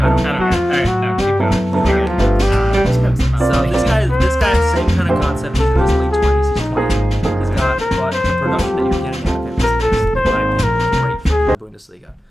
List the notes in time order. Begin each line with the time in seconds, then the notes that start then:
Already playing: C2
0.03 F#3 B3 E4 A4
0.17 D2, brush sweep, snare
0.38 F#3 F#4, muted upright bass stroke
0.50 E2 F3 F4, snare, hi-hat pedal
0.72 snare
0.84 A2 F#3 F#4, snare
1.18 G2 G3 G4, brush sweep, snare
1.39 F#3 B3 E4 A4
1.51 F#2, snare, hi-hat pedal
1.73 F#3 B3 E4 A4
1.84 D2 G3 G4, snare
2.06 F3 F4
2.18 G1 A3 D4 G4 B4, brush sweep, snare
2.39 G3 G4, snare, ride
2.52 A1, hi-hat pedal
2.73 G3 G4, snare
2.85 B1 A3 D4 G4 B4, snare
3.19 C2, brush sweep, snare
3.40 C4 F4 A#4 D5
3.52 A#1, snare, hi-hat pedal
3.73 C4 F4 A#4 D5, snare
3.86 C2, snare
4.09 C4 C5
4.20 D2, brush sweep, snare
4.40 A#3 A#4, kick, ride
4.53 D#2, hi-hat pedal
4.75 A3 D4 G4 C5, snare
4.87 F2, snare
5.09 A#2 A3 D4 G4 C5
5.21 D2, brush sweep, snare
5.41 muted upright bass stroke
5.54 C2, snare, hi-hat pedal
5.59 A4
5.75 G3 C4 F4 G4 A4, kick
5.88 D2, snare
6.12 G#4
6.22 C#2, brush sweep, snare
6.56 A#1, snare
6.60 D#4
6.76 F3 A#3 D#4 G#4
6.89 G#1, snare, hi-hat pedal
7.11 snare
7.23 F#1 F3 A#3 D#4 G#4, brush sweep, snare
7.57 C#2, snare, hi-hat pedal
7.61 C5
7.78 A#4, muted upright bass stroke, snare
7.91 F#2, snare
8.11 C5, snare
8.24 F2, brush sweep, snare
8.46 G3 C4 F4 A4
8.58 E2 G4, snare, hi-hat pedal
8.79 G3 C4 F4 G4
8.91 D#2, snare
9.12 snare
9.25 D2 G3 C4 F4 A4, brush sweep, snare
9.58 A#1, snare, hi-hat pedal
9.62 A#4
9.79 A4, snare
9.92 A1, snare
10.02 F1
10.13 D1 C5
10.25 G#1 A#3 D#4 G#4 C5, brush sweep, snare
10.58 A#1, snare, hi-hat pedal
10.63 A#4
10.79 snare
10.92 C2, snare
11.13 muted upright bass stroke
11.25 D2, brush sweep, snare
11.30 G#4
11.47 D3 G4 C5 D#5, kick